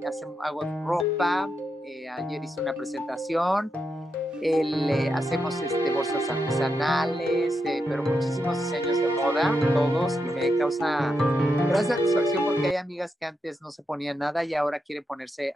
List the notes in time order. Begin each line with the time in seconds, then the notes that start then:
0.02 C5
0.61 D#3 D#5
1.00 G#4
1.19 D4
1.39 A5
1.58 C5
2.17 D#3 F5
2.58 C5
2.76 D4
2.97 A5
3.16 C5
3.74 D#3 F5
4.14 C5
4.33 D4
4.53 D#4 F4 G4 G5
4.72 D#3
4.92 C3 A#4 C5
5.31 F3 F5
5.70 F4 A#4
6.09 D#4 G5
6.29 D#3
6.48 C3 A#4 C5
6.88 F3 F5
7.27 F4 A#4
7.66 D4 F4 A#4 G5
7.86 D3
8.05 C3 A#4 C5
8.44 F3 F5
8.83 F4 A#4
9.22 D4 G5
9.43 D3
9.61 C3 A#4 C5
10.01 F3 F5
10.41 F4 A#4
10.79 D4 G#4 D5 G#5
10.99 D3
11.19 C3 A#4 C5 D6
11.39 D3
11.58 F3 F5
11.98 F4 A#4
12.37 D4 G#5
12.57 D3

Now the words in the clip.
Hacemos, hago ropa. Eh, ayer hice una presentación el, eh, hacemos este, bolsas artesanales, eh, pero muchísimos diseños de moda, todos, y me causa gran satisfacción porque hay amigas que antes no se ponían nada y ahora quieren ponerse